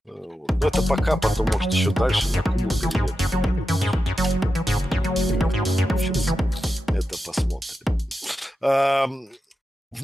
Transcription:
0.49 kick loud
0.62 0.68 F#2 loud
0.62 closed hi-hat soft
0.73 0.92 F#1 loud
0.73 0.99 F#3 medium
0.73 open hi-hat loud
0.86 closed hi-hat medium
0.98 1.05 F#2 loud
0.98 kick loud
1.11 1.17 E3 medium
1.11 closed hi-hat medium
1.23 1.32 F#1 medium
1.23 1.33 G#2 loud
1.23 open hi-hat loud
1.36 1.53 F#1 loud
1.36 closed hi-hat medium
1.47 1.54 F#2 loud
1.47 kick loud
1.60 1.86 F#3 medium
1.72 1.90 F#2 loud
1.72 open hi-hat loud
1.85 1.91 F#2 loud
1.85 closed hi-hat medium
1.96 2.03 E3 medium
1.96 kick loud
2.09 2.19 G#2 loud
2.09 closed hi-hat soft
2.21 2.40 F#1 loud
2.21 open hi-hat loud
2.34 2.40 F#2 loud
2.34 closed hi-hat medium
2.46 2.72 F#3 medium
2.46 kick loud
2.58 closed hi-hat medium
2.70 2.89 F#1 loud
2.70 2.77 F#2 loud
2.70 kick medium
2.70 open hi-hat loud
2.83 2.89 E3 medium
2.83 closed hi-hat medium
2.95 3.05 G#2 loud
2.95 kick loud
3.08 closed hi-hat soft
3.19 3.29 F#1 medium
3.19 3.26 F#2 loud
3.19 open hi-hat loud
3.32 3.50 F#1 loud
3.32 3.58 F#3 medium
3.32 closed hi-hat medium
3.44 kick loud
3.57 3.63 F#2 loud
3.68 3.87 F#2 medium
3.68 3.76 E3 medium
3.68 open hi-hat loud
3.81 3.91 G#2 loud
3.81 closed hi-hat medium
3.93 kick loud
4.06 4.12 F#2 loud
4.06 closed hi-hat soft
4.18 4.36 F#1 loud
4.18 4.44 F#3 medium
4.18 open hi-hat loud
4.31 closed hi-hat medium
4.42 4.49 F#2 loud
4.42 6.37 C#3 medium
4.42 6.37 A3 medium
4.42 6.37 F#4 medium
4.42 6.37 C#5 medium
4.42 kick loud
4.55 4.62 E3 medium
4.55 closed hi-hat soft
4.67 4.85 F#1 loud
4.67 4.78 G#2 loud
4.67 open hi-hat loud
4.80 closed hi-hat medium
4.91 4.99 F#2 loud
4.91 kick loud
5.04 5.30 F#3 medium
5.04 closed hi-hat soft
5.16 5.26 F#1 medium
5.16 open hi-hat loud
5.29 5.47 F#1 loud
5.29 5.35 F#2 loud
5.29 closed hi-hat medium
5.40 5.48 E3 medium
5.40 kick loud
5.53 5.63 G#2 loud
5.65 5.84 F#2 medium
5.65 open hi-hat loud
5.78 5.85 F#2 medium
5.78 closed hi-hat medium
5.90 6.16 F#3 medium
5.90 kick loud
6.03 closed hi-hat soft
6.14 6.33 F#1 medium
6.14 6.21 F#2 loud
6.14 open hi-hat loud
6.27 6.34 E3 medium
6.27 closed hi-hat medium
6.39 kick loud
6.52 closed hi-hat soft
6.64 kick medium
6.64 open hi-hat loud
6.77 closed hi-hat medium
6.88 kick loud
7.01 closed hi-hat soft
7.13 open hi-hat loud
7.26 closed hi-hat medium
7.37 kick loud
7.50 closed hi-hat soft
7.62 open hi-hat loud
7.75 closed hi-hat medium
7.87 kick loud
7.99 closed hi-hat soft
8.11 open hi-hat loud
8.24 closed hi-hat medium

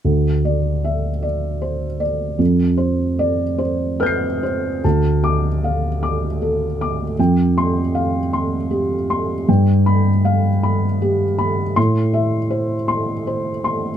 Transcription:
0.05 2.36 D2 soft
0.45 1.08 D5 soft
0.84 1.24 E5 soft
1.23 1.85 D5 soft
1.62 2.01 C5 soft
2.00 2.39 D5 soft
2.39 4.80 F2 soft
2.77 3.42 C5 soft
3.19 3.59 D5 soft
3.58 4.26 C5 soft
4.00 4.43 B4 soft
4.00 4.80 F6 soft
4.00 4.82 G6 soft
4.06 4.83 C7 soft
4.43 4.84 C5 soft
4.84 7.14 D2 soft
4.84 5.48 A5 soft
5.24 5.86 D6 soft
5.64 6.26 F5 soft
6.03 6.64 D6 soft
6.42 7.03 A4 soft
6.81 7.19 D6 soft
7.19 9.44 F2 soft
7.19 7.80 G5 soft
7.58 8.18 C6 medium
7.95 8.56 F5 soft
8.33 8.94 C6 soft
8.71 9.32 G4 soft
9.10 9.48 C6 soft
9.49 11.73 G2 medium
9.49 10.10 G5 soft
9.86 10.48 B5 medium
10.25 10.86 F5 soft
10.63 11.24 B5 soft
11.02 11.62 G4 soft
11.39 11.77 B5 soft
11.76 13.97 A2 medium
11.76 12.37 C6 medium
12.14 12.74 E5 soft
12.50 13.11 C5 soft
12.88 13.49 C6 soft
13.27 13.88 C5 soft
13.64 13.97 C6 soft

